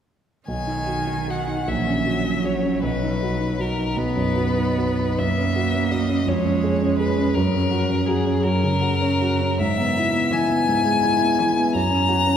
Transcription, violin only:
0.48 1.32 G#5 medium
1.30 1.70 F#5 soft
1.68 2.47 E5 soft
2.45 2.83 C#5 soft
2.83 3.62 B4 soft
3.60 3.99 A#4 soft
3.97 5.20 B4 medium
5.19 5.93 E5 medium
5.92 6.29 D#5 soft
6.28 6.97 C#5 medium
6.98 7.36 B4 soft
7.34 8.07 A#4 medium
8.06 8.44 G#4 medium
8.43 9.59 A#4 medium
9.61 10.34 E5 medium
10.33 11.74 G#5 medium
11.75 12.36 A#5 medium

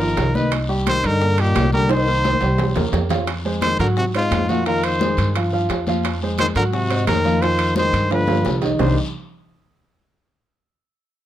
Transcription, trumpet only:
0.00 0.37 A#4 medium
0.35 0.52 B4 medium
0.88 1.08 C5 loud
1.06 1.42 A#4 loud
1.41 1.73 G4 loud
1.73 1.89 A#4 medium
1.91 2.90 C5 loud
3.62 3.78 C5 loud
3.80 3.87 A#4 medium
3.98 4.05 F#4 medium
4.16 4.51 F4 medium
4.49 4.66 F#4 medium
4.66 4.86 A#4 medium
4.84 5.35 C5 medium
6.40 6.47 C5 loud
6.56 6.63 A#4 medium
6.74 7.05 F#4 medium
7.08 7.43 A#4 medium
7.42 7.76 C5 loud
7.77 8.09 C5 medium
8.13 8.60 B4 medium
8.80 8.96 C5 medium

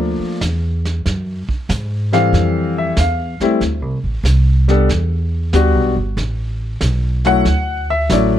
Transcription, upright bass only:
0.00 0.17 D2 medium
0.20 muted upright bass stroke soft
0.41 1.03 E2 medium
1.06 1.46 F#2 medium
1.48 muted upright bass stroke soft
1.69 2.31 G#2 medium
2.33 2.95 F2 medium
2.97 3.38 E2 medium
3.40 muted upright bass stroke soft
3.61 3.82 D2 medium
3.82 4.03 C2 medium
4.04 4.23 A1 medium
4.24 4.87 C2 medium
4.89 5.52 E2 medium
5.53 5.75 D2 medium
5.75 5.96 B1 medium
5.96 6.16 G1 medium
6.17 6.80 A1 medium
6.81 7.44 B1 medium
7.45 8.08 D2 medium
8.10 8.39 A1 medium

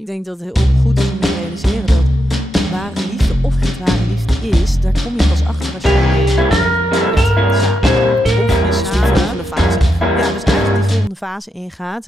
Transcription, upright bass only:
0.56 0.98 C2 medium
1.23 1.65 E2 medium
1.89 2.31 C2 medium
2.55 2.97 E2 medium
3.21 3.63 F1 medium
3.89 4.31 A1 medium
4.53 4.95 F1 medium
5.20 5.62 D2 medium
5.85 6.38 C2 medium
6.51 7.04 F2 medium
7.17 7.69 G2 medium
7.83 8.16 A#2 medium
8.25 8.44 A2 medium
8.49 8.82 E2 medium
8.93 9.11 C2 medium
9.15 9.48 E2 medium
9.59 9.77 F2 medium
9.81 10.33 E2 medium
10.47 10.99 G2 medium

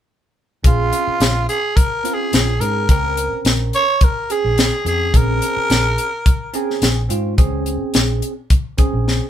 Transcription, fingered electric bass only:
0.64 0.90 A#1 medium
1.07 muted fingered electric bass stroke soft
1.20 1.46 A#1 medium
2.33 2.59 A#1 medium
2.61 2.86 G#2 medium
2.89 3.28 C#2 medium
3.32 muted fingered electric bass stroke soft
3.45 3.71 A#1 medium
4.45 4.70 A#1 medium
4.85 5.11 F2 medium
5.14 5.39 A#1 medium
5.57 muted fingered electric bass stroke soft
5.70 5.96 A#1 medium
6.82 7.08 A#1 medium
7.10 7.36 G#2 medium
7.38 7.78 C#2 medium
7.82 muted fingered electric bass stroke soft
7.95 8.20 A#1 medium
8.93 9.19 A#1 medium

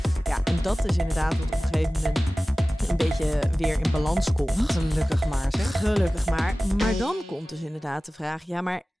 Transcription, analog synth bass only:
0.15 0.22 F#1 medium
0.26 0.32 F#1 loud
0.36 0.43 F#1 medium
0.57 0.64 F#1 medium
0.68 0.74 F#1 loud
0.79 0.85 F#1 medium
1.00 1.06 F#1 medium
1.10 1.17 F#1 loud
1.21 1.27 F#1 medium
1.42 1.48 F#1 medium
1.53 1.59 F#1 loud
1.63 1.69 C#2 medium
1.84 1.91 F#1 medium
1.95 2.01 F#1 loud
2.05 2.12 F#1 medium
2.26 2.33 F#2 medium
2.37 2.43 F#2 loud
2.48 2.54 C#2 medium
2.69 2.75 G#1 medium
2.79 2.86 F#1 loud
2.90 2.96 F#1 medium
3.11 3.17 F#1 medium
3.22 3.28 F#1 loud
3.32 3.38 F#1 loud
3.53 3.60 F#1 medium
3.64 3.70 F#1 loud
3.74 3.81 F#1 medium
3.96 4.02 F#1 medium
4.06 4.12 F#1 loud
4.17 4.23 F#1 medium
4.38 4.44 F#1 medium
4.48 4.55 F#1 loud
4.59 4.65 F#1 medium
4.80 4.86 F#1 medium
4.91 4.97 F#1 loud
5.01 5.07 C#2 medium
5.22 5.29 F#1 medium
5.33 5.39 F#1 loud
5.43 5.50 F#1 medium
5.64 5.71 F#2 medium
5.75 5.81 F#2 loud
5.86 5.92 C#2 medium
6.07 6.13 G#1 medium
6.17 6.24 G#1 loud
6.28 6.34 G#1 medium
6.49 6.55 F#1 medium
6.60 6.66 F#1 loud
6.70 6.76 F#1 medium
6.81 7.00 F#1 loud

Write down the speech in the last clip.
ja, en dat is inderdaad wat op een gegeven moment een beetje weer in balans komt. Gelukkig maar zeg. Gelukkig maar. Maar dan komt dus inderdaad de vraag: ja, maar